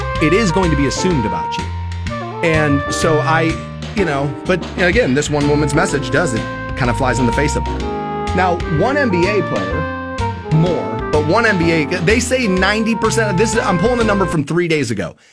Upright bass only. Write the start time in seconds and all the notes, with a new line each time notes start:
Already playing: C2
0.15 A1
0.63 C2
0.79 A1
0.95 F1
1.10 D2
1.59 F2
2.06 A#2
2.54 A2
2.70 F2
2.85 D2
3.01 C3
3.49 D#2
3.97 F2
4.30 muted upright bass stroke
4.45 D2
4.93 A#1
5.10 A1
5.26 F1
5.40 C2
5.88 A1
6.36 A#1
6.53 A1
6.69 F1
6.83 G#1
7.32 C2
7.80 D#2
8.27 F2
8.75 G2
9.23 A#2
9.71 F2
10.18 G2
10.34 F2
10.49 D2
10.66 A2
11.13 G2
11.61 F#2
12.09 E2
12.57 D2
13.05 C2
13.52 A1
14.00 A#1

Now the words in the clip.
it is going to be assumed about you. And so I, you know, but again, this one woman's message does it kind of flies in the face of that. Now, one NBA player more, but one NBA, they say 90% of this. I'm pulling a number from three days ago.